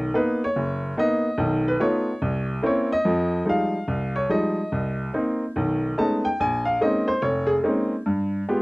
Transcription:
0.14 0.43 A#3 medium
0.14 0.43 B3 medium
0.14 0.43 D#4 medium
0.14 0.41 B4 medium
0.44 0.94 C#5 medium
0.56 0.92 F#1 medium
0.97 1.26 A#3 medium
0.97 1.27 B3 medium
0.97 1.26 D#4 medium
0.97 1.63 D#5 medium
1.38 1.74 B1 medium
1.38 1.74 D#3 medium
1.68 1.80 B4 medium
1.80 2.09 A3 medium
1.80 2.09 B3 medium
1.80 2.09 D#4 soft
1.80 2.09 F4 medium
1.80 2.46 C#5 medium
2.22 2.58 C2 medium
2.62 2.92 A#3 medium
2.62 2.92 C4 medium
2.62 2.92 C#4 medium
2.62 2.92 E4 medium
2.62 2.92 C#5 medium
2.92 3.43 D#5 loud
3.05 3.41 F2 medium
3.05 3.41 F3 medium
3.45 3.75 F3 medium
3.45 3.75 G3 soft
3.45 3.75 G#3 soft
3.45 3.75 D#4 medium
3.49 4.13 F5 medium
3.88 4.24 C2 medium
4.16 4.29 C#5 medium
4.29 4.59 F3 medium
4.29 4.59 G3 soft
4.29 4.59 G#3 soft
4.29 4.59 D#4 medium
4.29 4.95 D#5 medium
4.72 5.08 C2 medium
5.14 5.42 A#3 medium
5.14 5.43 C4 soft
5.14 5.43 D#4 medium
5.56 5.91 B1 medium
5.56 5.91 D#3 medium
5.98 6.26 G#3 medium
5.98 6.26 A3 soft
5.98 6.26 B3 soft
5.98 6.26 C#4 soft
5.98 6.26 D#4 medium
5.98 6.24 A5 medium
6.25 6.38 G5 medium
6.40 6.75 A#1 medium
6.40 6.66 G#5 loud
6.65 6.79 F5 medium
6.81 7.09 G#3 medium
6.81 7.09 A#3 soft
6.81 7.10 C4 soft
6.81 7.10 C#4 soft
6.81 7.10 D#4 medium
6.81 7.08 D#5 medium
7.08 7.21 C5 medium
7.22 7.58 F1 medium
7.22 7.48 C#5 medium
7.47 7.55 G#4 medium
7.63 7.92 G#3 medium
7.63 7.92 A#3 medium
7.63 7.92 C4 soft
7.63 7.93 C#4 medium
7.63 7.93 D#4 medium
8.06 8.41 G2 medium
8.49 8.61 G#3 medium
8.49 8.61 B3 soft
8.49 8.61 F4 soft
8.49 8.61 G4 medium

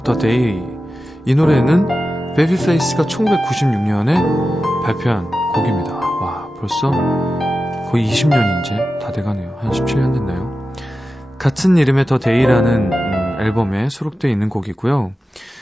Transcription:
0.00 1.40 C2 medium
0.00 1.41 C3 soft
0.00 1.44 A#3 soft
0.04 1.42 D3 soft
0.04 1.43 C4 soft
0.04 1.44 E4 soft
1.42 4.11 F2 medium
1.42 2.57 C3 medium
1.42 4.18 A3 medium
1.42 4.18 D#4 medium
1.89 2.76 F5 medium
2.58 4.15 C3 soft
2.58 4.18 F3 soft
2.58 4.19 D4 soft
2.80 3.29 A5 medium
3.27 4.20 G5 loud
4.13 6.86 F2 medium
4.13 6.90 C3 medium
4.13 4.61 A5 loud
4.20 6.94 A3 medium
4.24 6.96 D#3 medium
4.64 5.35 C6 loud
5.33 5.55 A#5 medium
5.54 6.92 D3 soft
5.54 6.93 C4 soft
5.54 6.93 F4 soft
5.54 6.04 A5 loud
6.02 6.73 C6 medium
6.71 6.76 A#5 medium
6.88 9.65 F2 medium
6.88 8.07 C3 medium
6.93 9.69 A3 soft
6.93 7.42 A5 medium
6.99 9.71 D#4 medium
7.41 8.05 G5 medium
8.08 9.67 C3 soft
8.08 9.68 F3 soft
8.08 9.69 D4 soft
8.31 8.80 F5 loud
8.78 10.11 D5 medium
9.66 12.42 C2 medium
9.66 12.43 C3 soft
9.66 12.44 A#3 soft
9.71 12.45 E4 medium
12.24 12.45 E5 medium
12.38 13.72 D2 medium
12.38 13.72 D3 medium
12.44 13.72 C4 medium
12.44 12.92 C5 medium
12.49 13.72 F3 medium
12.92 13.11 F5 medium
13.13 13.72 E5 medium

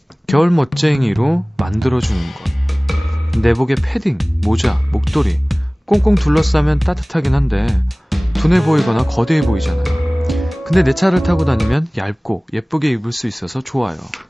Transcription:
0.29 high tom medium
0.72 mid tom medium
0.95 mid tom medium
1.16 mid tom medium
1.59 floor tom loud
1.82 floor tom medium
2.03 kick loud
2.03 crash medium
2.46 2.93 C#2 loud
2.46 kick medium
2.46 closed hi-hat medium
2.69 cross-stick medium
2.69 closed hi-hat medium
2.89 3.53 D#2 medium
2.89 kick loud
2.89 cross-stick loud
2.89 closed hi-hat medium
3.33 kick medium
3.33 closed hi-hat medium
3.55 closed hi-hat soft
3.77 kick loud
3.77 closed hi-hat medium
4.20 4.61 E2 medium
4.20 kick loud
4.20 closed hi-hat medium
4.43 closed hi-hat medium
4.64 5.47 C#2 loud
4.64 kick loud
4.64 cross-stick loud
4.64 closed hi-hat medium
5.07 kick medium
5.07 open hi-hat medium
5.30 closed hi-hat soft
5.51 kick loud
5.51 closed hi-hat medium
5.94 6.34 B1 loud
5.94 kick medium
5.94 closed hi-hat medium
6.17 cross-stick medium
6.17 closed hi-hat medium
6.37 7.01 B1 medium
6.37 kick loud
6.37 cross-stick medium
6.37 closed hi-hat medium
6.81 kick medium
6.81 closed hi-hat medium
7.03 closed hi-hat medium
7.25 7.66 A1 medium
7.25 kick loud
7.25 closed hi-hat medium
7.68 7.89 B1 medium
7.68 kick medium
7.68 closed hi-hat medium
7.91 closed hi-hat medium
8.12 8.52 A1 medium
8.12 kick loud
8.12 snare medium
8.12 closed hi-hat loud
8.35 snare medium
8.55 8.81 G#3 medium
8.55 mid tom medium
8.55 open hi-hat medium
8.78 8.99 A3 medium
8.78 snare medium
8.78 closed hi-hat medium
8.99 9.45 C#4 medium
8.99 kick loud
8.99 closed hi-hat medium
9.42 9.89 C#2 loud
9.42 10.55 B3 loud
9.42 9.54 C#4 medium
9.42 9.55 E4 medium
9.42 9.55 G#4 medium
9.42 9.55 C#5 medium
9.42 kick medium
9.42 closed hi-hat medium
9.65 cross-stick medium
9.65 closed hi-hat medium
9.85 10.49 D#2 medium
9.85 kick loud
9.85 cross-stick medium
9.85 closed hi-hat medium
10.29 10.41 C#4 medium
10.29 10.42 E4 medium
10.29 10.42 G#4 medium
10.29 10.42 C#5 medium
10.29 kick medium
10.29 closed hi-hat medium
10.51 10.74 C#4 medium
10.51 closed hi-hat soft
10.73 11.19 E4 loud
10.73 kick loud
10.73 closed hi-hat medium
11.16 11.57 E2 medium
11.16 11.28 C#4 medium
11.16 11.73 C#4 medium
11.16 11.29 E4 medium
11.16 11.29 G#4 medium
11.16 11.29 C#5 medium
11.16 kick medium
11.16 closed hi-hat medium
11.39 muted clean electric guitar stroke soft
11.39 closed hi-hat medium
11.60 11.73 C#2 medium
11.60 kick loud
11.60 cross-stick loud
11.60 closed hi-hat loud

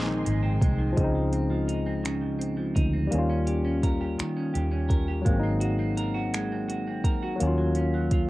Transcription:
0.00 0.23 A#1 loud
0.00 0.96 A#2 medium
0.00 0.90 F3 medium
0.00 0.25 G#3 medium
0.00 0.92 G#3 medium
0.00 0.42 C4 medium
0.00 0.94 C4 medium
0.00 0.95 D#4 medium
0.00 0.96 D#4 medium
0.00 0.93 A#4 medium
0.00 0.93 G#5 medium
0.00 0.93 C6 medium
0.07 0.78 D#3 medium
0.25 0.58 G#1 medium
0.25 0.61 G#3 medium
0.25 closed hi-hat medium
0.43 1.33 C4 medium
0.61 0.94 C2 medium
0.61 1.32 G#3 medium
0.61 kick medium
0.61 closed hi-hat medium
0.79 1.15 D#3 medium
0.93 2.03 C#3 medium
0.93 3.05 F3 medium
0.93 3.07 G#3 medium
0.97 2.72 C#2 medium
0.97 3.09 C4 medium
0.97 kick loud
0.97 closed hi-hat medium
1.04 3.11 D#4 medium
1.15 1.49 F3 soft
1.33 1.85 C4 medium
1.33 closed hi-hat soft
1.50 2.20 F3 medium
1.68 2.75 D#4 medium
1.68 closed hi-hat medium
1.86 2.38 C4 medium
2.04 3.10 C#3 medium
2.04 finger snap medium
2.04 closed hi-hat medium
2.21 2.56 F3 medium
2.39 2.92 C4 medium
2.39 closed hi-hat soft
2.57 3.18 F3 medium
2.75 3.08 D2 medium
2.75 3.33 D#4 medium
2.75 kick medium
2.75 closed hi-hat medium
2.93 3.19 C4 soft
3.07 4.18 D#3 medium
3.07 5.20 G3 medium
3.07 5.21 A#3 medium
3.12 4.15 D#2 medium
3.12 5.23 C#4 medium
3.12 closed hi-hat medium
3.19 5.25 F4 medium
3.30 3.64 C#4 medium
3.47 4.00 G4 medium
3.47 closed hi-hat soft
3.65 4.35 C#4 medium
3.83 4.88 A#4 medium
3.83 kick medium
3.83 closed hi-hat medium
4.01 4.53 G4 medium
4.18 7.40 D#3 medium
4.18 finger snap medium
4.18 muted fingered electric bass stroke soft
4.18 closed hi-hat medium
4.36 4.70 C#4 medium
4.54 5.22 D#2 medium
4.54 5.07 G4 medium
4.54 closed hi-hat soft
4.71 5.32 C#4 medium
4.89 5.46 A#4 medium
4.89 kick medium
4.89 closed hi-hat medium
5.08 5.33 G4 medium
5.21 7.34 F#3 medium
5.21 6.32 G#3 medium
5.21 7.36 A#3 medium
5.26 7.05 G#1 medium
5.26 7.38 C4 medium
5.26 kick medium
5.26 closed hi-hat medium
5.33 5.36 C#4 medium
5.39 5.78 C4 medium
5.39 7.43 D#4 medium
5.60 6.14 F#4 medium
5.60 closed hi-hat soft
5.79 6.51 C4 medium
5.97 7.04 A#4 medium
5.97 closed hi-hat medium
6.14 6.68 F#4 medium
6.34 7.48 G#3 medium
6.34 finger snap loud
6.34 closed hi-hat medium
6.52 6.86 C4 medium
6.68 7.22 F#4 soft
6.68 closed hi-hat soft
6.87 7.48 C4 medium
7.04 7.37 D2 medium
7.04 8.29 A#4 medium
7.04 kick medium
7.04 closed hi-hat medium
7.23 8.12 F#4 medium
7.36 8.29 F#3 medium
7.36 8.29 A#3 medium
7.40 8.29 D#2 medium
7.40 8.29 D#3 medium
7.40 8.29 C#4 medium
7.40 closed hi-hat medium
7.47 8.29 F4 medium
7.58 7.93 F#3 medium
7.75 8.29 C#4 medium
7.75 closed hi-hat soft
7.94 8.29 F#3 medium
8.11 8.29 F4 medium
8.11 kick medium
8.11 closed hi-hat medium

